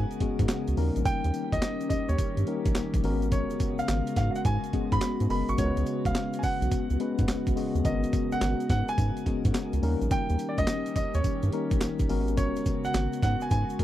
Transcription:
Already playing: C#3 G#3 B3 C#4 F#4 A#4 G#5
0.11 closed hi-hat, shaker
0.20 G#2 G#3 B3 C#4 F#4 G#4, kick, closed hi-hat
0.39 G#2, kick, closed hi-hat, shaker
0.49 snare, clap, closed hi-hat, tambourine, shaker
0.68 C#2, closed hi-hat, shaker
0.77 D#2 D#3 G3 A#3 C#4 D#4 G4 A#4, open hi-hat, tambourine
0.96 A#1, closed hi-hat, shaker
1.05 G5, kick, closed hi-hat, tambourine, shaker
1.24 D#2, closed hi-hat, shaker
1.34 closed hi-hat, tambourine, shaker
1.52 C#2 D#5, kick, closed hi-hat, shaker
1.62 snare, clap, closed hi-hat, tambourine, shaker
1.81 closed hi-hat, shaker
1.90 D#2 D#5, kick, closed hi-hat, tambourine, shaker
2.09 D#2 C#5, closed hi-hat, shaker
2.18 kick, closed hi-hat, tambourine, shaker
2.37 G2, closed hi-hat, shaker
2.47 G3 A#3 C#4 D#4 A#4, closed hi-hat
2.65 A#1, kick, closed hi-hat, shaker
2.75 A#1, snare, clap, closed hi-hat, tambourine, shaker
2.94 A#1, kick, closed hi-hat, shaker
3.03 G#1 C#3 G#3 B3 C#4 F#4 A#4, open hi-hat, tambourine
3.22 closed hi-hat, shaker
3.32 C#5, kick, closed hi-hat, tambourine, shaker
3.50 closed hi-hat, shaker
3.60 kick, closed hi-hat, tambourine, shaker
3.79 G#1 F5, closed hi-hat, shaker
3.88 G#1, snare, clap, closed hi-hat, tambourine, shaker
4.07 closed hi-hat, shaker
4.16 G#2 F5, kick, snare, closed hi-hat, tambourine, shaker
4.31 F5
4.35 F#5, closed hi-hat, shaker
4.45 G#2 G#5, kick, closed hi-hat, tambourine, shaker
4.64 closed hi-hat, shaker
4.73 G#2 G#3 B3 C#4 F#4 G#4, kick, closed hi-hat
4.92 G#2 B5, kick, closed hi-hat, shaker
5.01 snare, clap, closed hi-hat, tambourine, shaker
5.20 G#2, closed hi-hat, shaker
5.30 F#1 G#3 B3 C#4 F#4 A#4 B5, open hi-hat, tambourine
5.49 G#1 C#6, closed hi-hat, shaker
5.58 C#2 G#3 B3 C#4 F#4 A#4 C#5, kick, closed hi-hat, tambourine, shaker
5.66 B4
5.77 C#2, closed hi-hat, shaker
5.86 closed hi-hat, tambourine, shaker
6.05 C#2 F5, kick, closed hi-hat, shaker
6.15 snare, clap, closed hi-hat, tambourine, shaker
6.33 closed hi-hat, shaker
6.39 G#5
6.43 B1 F#5, kick, open hi-hat, tambourine, shaker
6.61 B1, closed hi-hat, shaker
6.71 kick, closed hi-hat, tambourine, shaker
6.90 C#2, closed hi-hat, shaker
7.00 G#3 B3 C#4 F#4 B4, closed hi-hat
7.18 G#2, kick, closed hi-hat, shaker
7.28 B1, snare, clap, closed hi-hat, tambourine, shaker
7.47 B1, kick, closed hi-hat, shaker
7.56 G#3 B3 C#4 F#4 G#4, open hi-hat, tambourine
7.75 D#2, closed hi-hat, shaker
7.84 G#1 G#3 B3 C#4 F#4 A#4 D#5, kick, closed hi-hat, tambourine, shaker
8.03 closed hi-hat, shaker
8.13 kick, closed hi-hat, tambourine, shaker
8.32 G#1 F#5, closed hi-hat, shaker
8.41 G#1, snare, clap, closed hi-hat, tambourine, shaker
8.60 closed hi-hat, shaker
8.70 G#2 F#5, kick, snare, closed hi-hat, tambourine, shaker
8.88 G#5, closed hi-hat, shaker
8.98 G#2, kick, closed hi-hat, tambourine, shaker
9.17 closed hi-hat, shaker
9.26 G#2 G#3 B3 C#4 F#4 G#4, kick, closed hi-hat
9.45 G#2, kick, closed hi-hat, shaker
9.54 snare, clap, closed hi-hat, tambourine, shaker
9.73 C#2, closed hi-hat, shaker
9.82 D#2 D#3 G3 A#3 C#4 D#4 G4 A#4, open hi-hat, tambourine
10.02 A#1, closed hi-hat, shaker
10.11 G5, kick, closed hi-hat, tambourine, shaker
10.29 D#2, closed hi-hat, shaker
10.39 closed hi-hat, tambourine, shaker
10.49 D5
10.58 C#2 D#5, kick, closed hi-hat, shaker
10.67 snare, clap, closed hi-hat, tambourine, shaker
10.86 closed hi-hat, shaker
10.96 D#2 D#5, kick, closed hi-hat, tambourine, shaker
11.14 D#2 C#5, closed hi-hat, shaker
11.24 kick, closed hi-hat, tambourine, shaker
11.43 G2, closed hi-hat, shaker
11.52 G3 A#3 C#4 D#4 A#4, closed hi-hat
11.71 A#1, kick, closed hi-hat, shaker
11.81 A#1, snare, clap, closed hi-hat, tambourine, shaker
11.99 A#1, kick, closed hi-hat, shaker
12.09 G#1 C#3 G#3 B3 C#4 F#4 A#4, open hi-hat, tambourine
12.28 closed hi-hat, shaker
12.37 C#5, kick, closed hi-hat, tambourine, shaker
12.56 closed hi-hat, shaker
12.65 kick, closed hi-hat, tambourine, shaker
12.84 G#1 F#5, closed hi-hat, shaker
12.94 G#1, snare, clap, closed hi-hat, tambourine, shaker
13.13 closed hi-hat, shaker
13.22 G#2 F#5, kick, snare, closed hi-hat, tambourine, shaker
13.41 G#5, closed hi-hat, shaker
13.50 G#2 G#5, kick, closed hi-hat, tambourine, shaker
13.69 closed hi-hat, shaker
13.79 G#2 G#3 B3 C#4 F#4 A#4, kick, closed hi-hat

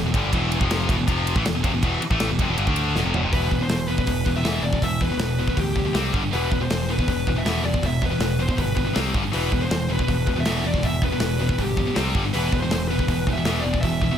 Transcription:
0.04 E1 E2 B2
0.14 G1 G2 D3 G3, kick, ride
0.32 E1 E2 B2 E3, kick, ride
0.52 ride
0.60 F1 F2 C3 F3, kick
0.71 snare, ride
0.89 E1 E2 B2, kick, ride
0.98 E1 E2 B2
1.07 F1 F2 C3 F3, kick, ride
1.27 ride
1.36 A1 A2 E3, kick
1.45 E1 E2 B2, snare, ride
1.54 E1 E2 B2
1.63 F1 F2 C3, kick, ride
1.72 E1 E2 B2
1.83 E1 E2 B2 E3, kick, ride
2.00 muted picked electric bass stroke, muted distorted electric guitar stroke, ride
2.10 A1 A2 E3 A3, kick
2.20 snare, ride
2.28 E1 E2 B2
2.39 F1 F2 C3, kick, ride
2.48 E1 E2 B2
2.57 G1 G2 D3, ride
2.67 D2 D3 A3 D4, kick
2.76 ride
2.95 E1 E2 B2, snare
3.04 F1 F2 C3
3.14 E1 E2 B2, floor tom
3.23 F1 F2 C3
3.33 E1 E2 B2 E3 B4, kick, open hi-hat
3.51 E1 E2 B2, kick
3.61 E2 B2 C5
3.69 E1 E2 B2, snare, open hi-hat
3.88 E2 B2 B4
3.98 E2 B2, kick
4.07 E1 E2 B2, kick, open hi-hat
4.26 E1 E2 B2, kick
4.36 E2 B2 E5
4.44 E1 E2 B2 E3, snare, open hi-hat
4.62 E1 E2 B2 D5
4.73 E2 B2, kick
4.82 E1 E2 B2 E5, kick, open hi-hat
5.01 E2 B2 B4, kick
5.12 E2 B2
5.17 E1 E2, snare, open hi-hat
5.22 B2
5.39 E2 B2 B4
5.47 E2 B2, kick
5.56 D2 E2 B2 G4, kick, open hi-hat
5.75 E2 B2, kick
5.85 E2 B2
5.93 C2 C3 G3 C4, snare, open hi-hat
6.13 G1 G2 D3 G3, kick
6.23 G2 D3
6.32 E1 E2 B2 E3 B4, open hi-hat
6.51 E1 E2 B2, kick
6.61 E2 B2 C5
6.70 E1 E2 B2, snare, open hi-hat
6.90 E2 B2 B4
6.99 E2 B2, kick
7.08 E1 E2 B2, kick, open hi-hat
7.27 E1 E2 B2, kick
7.36 E2 B2 E5
7.45 E1 E2 B2 E3, snare, open hi-hat
7.63 E1 E2 B2 D5
7.74 E2 B2, kick
7.82 E1 E2 B2 E5, kick, open hi-hat
8.02 E2 B2 B4, kick
8.10 E2 B2
8.19 E1 E2 B2, snare, open hi-hat
8.39 E2 B2 C5
8.48 E2 B2, kick
8.57 G1 E2 B2 B4, kick, open hi-hat
8.75 E2 B2, kick
8.85 E2 B2
8.93 C2 C3 G3 C4, snare, open hi-hat
9.14 G1 G2 D3 G3, kick
9.24 G2 D3
9.32 E1 E2 B2 E3 B4, open hi-hat
9.52 E1 E2 B2, kick
9.60 E2 B2 C5
9.70 E1 E2 B2, snare, open hi-hat
9.90 E2 B2 B4
9.99 E2 B2, kick
10.08 E1 E2 B2, kick, open hi-hat
10.27 E1 E2 B2, kick
10.36 E2 B2 E5
10.45 E1 E2 B2 E3, snare, open hi-hat
10.64 E1 E2 B2 D5
10.74 E2 B2, kick
10.83 E1 E2 B2 E5, kick, open hi-hat
11.02 E2 B2 B4, kick
11.12 E2 B2
11.20 E1 E2 B2, snare, open hi-hat
11.40 E2 B2 B4
11.49 E2 B2, kick
11.58 G1 E2 B2 G4, kick, open hi-hat
11.77 E2 B2, kick
11.86 E2 B2
11.95 C2 C3 G3 C4, snare, open hi-hat
12.14 G1 G2 D3 G3, kick
12.25 G2 D3
12.34 E1 E2 B2 E3 B4, open hi-hat
12.52 E1 E2 B2, kick
12.60 E2 B2 C5
12.71 E1 E2 B2, snare, open hi-hat
12.88 E2 B2 B4
12.99 E2 B2, kick
13.08 E1 E2 B2, kick, open hi-hat
13.27 E1 E2 B2, kick
13.33 E5
13.37 E2 B2
13.45 E1 E2 B2 E3, snare, open hi-hat
13.61 E1 E2 B2 D5
13.73 E2 B2, kick
13.81 E1 E2 B2 E5, kick, open hi-hat
14.02 E2 B2, kick
14.12 E2 B2

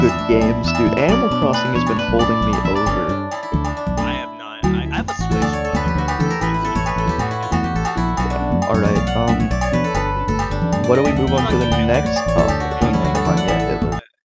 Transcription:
Already playing: E2 E4
0.00 B3 E5
0.07 D4, low agogo
0.18 D4, high conga
0.31 B1
0.41 B3 E4, high conga, low agogo
0.64 E2 D4 E5
0.75 E4, low agogo
0.86 A2 B3 E4, high conga, low conga
0.97 D4
1.08 B1 F#3 B3 C#4 D4 D5, low agogo
1.30 B2 B3 D4
1.42 high conga
1.53 E4 B4, low agogo
1.65 E4
1.74 B2 B3 D4 C#5, low conga
1.87 D4, low agogo
1.97 D4 B4, high conga
2.08 B1
2.19 B3 D4 E4 D5, high conga, low agogo
2.41 B1 D4
2.53 E4, low agogo
2.63 A1 B3 D4 E5, high conga, low conga
2.76 D4 D5
2.86 G1 B3 C#4 D4 A4, low agogo
3.08 G2 D4 A4
3.32 E4, low agogo
3.43 E4
3.52 D2 D4 A4, low conga
3.65 D4, low agogo
3.77 D4
3.87 B1, low conga
3.97 D4 E4 A4, high conga, low agogo
4.63 D2 F#3 A3 E4, low agogo
4.85 A3 E4
4.97 A1, high conga
5.08 low agogo
5.19 A1 F#4
5.30 A3 E4 A4, high conga, low conga
5.41 D2 D5, high conga, low agogo
5.53 C#5
5.65 A4
5.73 D2 A3 B4, high conga, low agogo
5.86 G4, low conga
5.95 D2 F#4
6.08 G4, low agogo
6.18 D3 A3 E4 A4, low conga
6.30 A#4
6.40 A1 E3 B3 E4 B4, low agogo
6.54 E4
6.62 B3 E4 A4
6.75 A1 C#5, high conga
6.86 B4, low agogo
6.96 A1 A4
7.06 B3 E4 G4, low conga
7.18 A2 F#4, high conga, low agogo
7.31 E4
7.42 F4
7.51 E2 B3 E4 F#4, high conga, low agogo
7.63 G4, low conga
7.74 A1 A4
7.85 F#4, low agogo
7.95 A#1 B3 E4
8.17 B1 B3 D4 F#4, muted nylon-string guitar stroke, low agogo
8.30 D4
8.39 B3 D4
8.51 F#2, high conga
8.62 low agogo
8.73 F#2 C#5
8.83 B3 D4 D5, high conga, low conga
8.95 B1 F5, high conga, low agogo
9.07 F#5
9.28 B1 B3 D4 E5, high conga, low agogo
9.40 C#5, low conga
9.50 B1 D5
9.61 C#5, low agogo
9.72 B2 B3 D4 B4, low conga
9.84 A4
9.94 G1 D4 A4 B4, muted nylon-string guitar stroke, low agogo
10.16 D4 A4
10.27 G1 A4, high conga
10.39 G4, low agogo
10.50 G1 D4
10.62 D4, low conga
10.72 G2, high conga, low agogo
10.84 D5
10.95 D#5
11.05 D2 D4 A4 E5, high conga, low agogo
11.16 F#5, low conga
11.27 E2 G5
11.38 B4, low agogo
11.48 D2 D4 A4 D5, low conga
11.61 G5
11.71 D2 A3 F#5, muted nylon-string guitar stroke, low agogo
11.94 A3 D5
12.04 A1 C#5, high conga
12.16 D5, low agogo
12.26 A1 C#5
12.37 A3 E4 A4, high conga, low conga
12.48 D2 G4, high conga, low agogo
12.60 F#4
12.71 D4
12.81 D2 A3 C#4 E4, high conga, low agogo
12.93 E4, low conga
13.04 D2 F#4
13.15 A4, low agogo
13.25 D3 E4 D5, low conga
13.30 A3
13.37 F#5
13.47 A1 E3 B3 E4 E5, low agogo
13.59 A4
13.70 B3 E4
13.82 A1, high conga
13.92 low agogo

